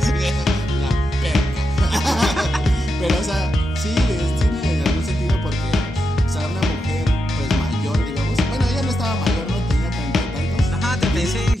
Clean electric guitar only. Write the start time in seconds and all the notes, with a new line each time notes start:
Already playing: C#4 F4
0.03 G#3
0.25 C#4
0.46 G#3
0.69 F4
0.91 G#3
1.12 C#4
1.35 G#3
1.57 C#4
1.78 D#3
2.01 D#4
2.23 A#3
2.45 F#4
2.67 A#3
2.88 D#4
3.10 A#3
3.32 D#4
3.54 D#3
3.76 D#4
3.97 A#3
4.19 F#4
4.41 A#3
4.63 D#4
4.85 A#3
5.08 D#4
5.30 D#3
5.52 C4
5.74 A#3
5.96 G#4
6.19 A#3
6.41 C4
6.63 A#3
6.84 C4
7.07 D#3
7.30 C4
7.51 A#3
7.73 G#4
7.96 A#3
8.17 C4
8.39 A#3
8.61 F#3
8.83 F#3
9.05 C#4
9.27 A#3
9.49 G#4
9.72 A#3
9.94 C#4
10.16 A#3
10.38 C#4
10.59 F#3
10.82 C#4
11.04 A#3
11.26 F#4
11.37 G#4
11.48 A#3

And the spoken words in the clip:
Sí, la perca. Pero, o sea, sí, es- tiene algún sentido porque, o sea, una mujer, pues mayor, digamos. Bueno, ella no estaba mayor, ¿no? Tenía treinta y tantos. Ajá, 36.